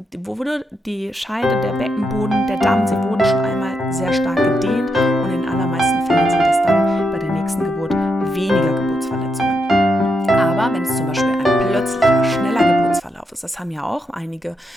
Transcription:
1.42 1.72 C3 soft
1.42 1.71 C4 soft
1.42 2.58 G4 soft
1.42 2.28 C5 medium
1.73 2.02 C4 soft
2.02 2.31 C3 soft
2.31 2.60 C4 soft
2.31 2.58 G5 medium
2.61 2.90 G2 soft
2.61 3.16 B3 soft
2.61 3.16 G4 soft
2.61 3.20 F5 medium
2.92 3.20 G3 soft
3.20 3.49 C3 soft
3.20 3.49 C4 soft
3.20 4.33 G4 soft
3.20 4.04 E5 medium
3.50 3.79 C4 soft
3.79 4.08 C3 soft
4.08 4.37 C4 soft
4.08 4.25 C5 medium
4.37 4.66 B2 soft
4.37 4.91 D4 soft
4.37 4.91 G4 soft
4.37 4.91 D5 medium
4.67 4.94 B3 soft
4.95 5.23 C3 medium
4.95 6.06 E4 soft
4.95 6.06 G4 soft
4.95 5.81 C5 medium
5.23 5.51 C4 soft
5.52 5.80 C3 soft
5.79 6.09 C4 soft
5.79 5.97 G5 medium
6.10 6.38 F3 soft
6.10 6.65 D4 soft
6.10 6.65 A4 soft
6.10 6.18 F5 medium
6.17 6.25 G5 medium
6.25 6.34 F5 medium
6.33 6.41 G5 medium
6.39 6.68 F4 soft
6.39 6.68 F5 medium
6.68 6.98 G3 soft
6.68 7.85 E4 soft
6.68 6.97 G4 soft
6.68 8.19 E5 medium
6.99 7.28 G4 soft
7.29 7.59 G3 soft
7.60 7.89 G4 soft
7.90 8.19 G3 soft
7.90 8.46 D4 soft
7.90 8.19 G4 soft
8.21 8.49 G4 soft
8.49 8.79 C3 soft
8.49 9.66 E4 soft
8.49 9.66 G4 soft
8.49 9.40 C5 medium
8.80 9.09 C4 soft
9.11 9.40 C3 soft
9.40 9.69 C4 soft
9.40 9.67 G5 medium
9.70 9.99 G2 soft
9.70 10.25 D4 soft
9.70 10.25 G4 soft
9.70 10.24 F5 medium
10.00 10.28 G3 soft
10.28 10.58 C3 soft
10.28 11.41 E4 soft
10.28 11.42 G4 soft
10.28 11.12 E5 medium
10.59 10.87 C4 soft
10.89 11.16 C3 soft
11.17 11.45 C4 soft
11.17 11.42 C5 medium
11.45 11.73 B2 medium
11.45 11.99 F4 soft
11.45 11.99 G4 soft
11.45 12.03 D5 medium
11.74 12.02 B3 soft
12.02 12.31 C3 medium
12.02 12.57 E4 soft
12.02 12.57 G4 soft
12.02 12.57 E5 medium
12.32 12.60 C4 soft
12.59 12.89 F3 soft
12.59 13.00 D4 soft
12.59 12.88 F4 soft
12.59 13.00 F5 medium
12.90 13.00 F4 soft

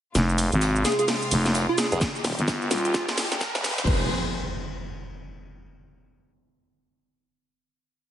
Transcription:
0.15 0.50 F1 medium
0.15 1.99 C3 medium
0.15 1.99 G#3 medium
0.15 1.99 F4 medium
0.15 snare soft
0.15 closed hi-hat medium
0.15 riser medium
0.15 shaker soft
0.15 shaker medium
0.29 shaker soft
0.38 open hi-hat loud
0.38 shaker medium
0.52 0.84 G#1 loud
0.52 closed hi-hat soft
0.52 shaker soft
0.61 snare loud
0.61 closed hi-hat medium
0.61 shaker soft
0.61 shaker medium
0.76 shaker soft
0.84 0.94 G#4 medium
0.84 snare soft
0.84 snare medium
0.84 open hi-hat medium
0.84 shaker medium
0.92 closed hi-hat medium
0.98 1.05 G#4 medium
0.98 closed hi-hat soft
0.98 closed hi-hat medium
0.98 shaker soft
1.08 snare medium
1.08 closed hi-hat medium
1.08 open hi-hat medium
1.08 shaker soft
1.22 shaker soft
1.31 1.67 F1 medium
1.31 snare soft
1.31 open hi-hat loud
1.31 shaker medium
1.46 snare medium
1.46 closed hi-hat medium
1.46 shaker soft
1.54 snare loud
1.54 closed hi-hat medium
1.54 shaker medium
1.54 shaker soft
1.69 1.76 F4 loud
1.78 1.87 G#4 medium
1.78 snare medium
1.78 open hi-hat medium
1.78 shaker medium
1.92 2.00 F1 loud
1.92 1.98 G#4 medium
1.92 closed hi-hat medium
1.92 shaker soft
2.01 3.86 D#3 medium
2.01 3.86 A#3 medium
2.01 3.86 G4 medium
2.01 kick loud
2.01 snare medium
2.01 closed hi-hat medium
2.01 shaker medium
2.01 shaker soft
2.15 snare soft
2.15 shaker soft
2.25 2.36 D#1 loud
2.25 snare medium
2.25 snare soft
2.25 open hi-hat loud
2.25 shaker medium
2.39 2.70 G1 loud
2.39 closed hi-hat medium
2.39 shaker soft
2.47 kick loud
2.47 snare loud
2.47 snare medium
2.47 closed hi-hat medium
2.47 shaker soft
2.47 shaker medium
2.62 shaker soft
2.71 3.06 D#1 loud
2.71 3.37 F4 loud
2.71 snare medium
2.71 open hi-hat loud
2.71 shaker medium
2.78 closed hi-hat medium
2.85 closed hi-hat medium
2.85 shaker soft
2.94 kick loud
2.94 snare medium
2.94 closed hi-hat medium
2.94 shaker medium
2.94 shaker soft
3.08 snare medium
3.08 shaker soft
3.18 snare loud
3.18 open hi-hat loud
3.18 shaker medium
3.32 snare medium
3.32 closed hi-hat medium
3.32 shaker soft
3.41 kick loud
3.41 snare loud
3.41 closed hi-hat medium
3.41 shaker medium
3.41 shaker soft
3.55 3.76 D#1 loud
3.55 snare medium
3.55 shaker soft
3.64 snare loud
3.64 open hi-hat loud
3.64 shaker medium
3.78 3.86 D#1 medium
3.78 snare soft
3.78 snare medium
3.78 closed hi-hat soft
3.78 shaker soft
3.87 4.09 F1 loud
3.87 4.09 F3 medium
3.87 4.09 C4 medium
3.87 4.09 G#4 medium
3.87 kick loud
3.87 crash medium
3.87 impact medium

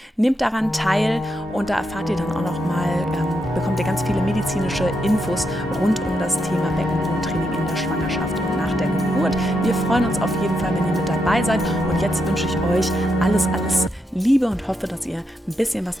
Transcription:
0.58 13.87 D#2 medium
0.58 1.49 D#3 medium
0.58 13.87 F#3 medium
0.58 13.87 D#4 medium
0.58 13.87 F#4 medium
0.58 13.87 F#5 medium
0.94 13.87 G#3 medium
1.99 2.49 E3 medium
2.22 13.87 C#4 medium
2.48 3.45 D#3 medium
3.12 13.87 F#4 medium
3.34 13.87 A#4 medium
3.44 4.42 B2 medium
4.40 5.82 C#3 medium
6.32 7.69 D#3 loud
8.21 10.12 C#3 medium
10.10 11.54 D#3 medium
11.53 12.02 E3 medium
12.00 12.69 D#3 medium
12.96 13.87 F#3 medium

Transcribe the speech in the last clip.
Nehmt daran teil und da erfahrt ihr dann auch nochmal, ähm, bekommt ihr ganz viele medizinische Infos rund um das Thema Beckenbodentraining in der Schwangerschaft. Schwangerschaft und nach der Geburt. Wir freuen uns auf jeden Fall, wenn ihr mit dabei seid. Und jetzt wünsche ich euch alles, alles Liebe und hoffe, dass ihr ein bisschen was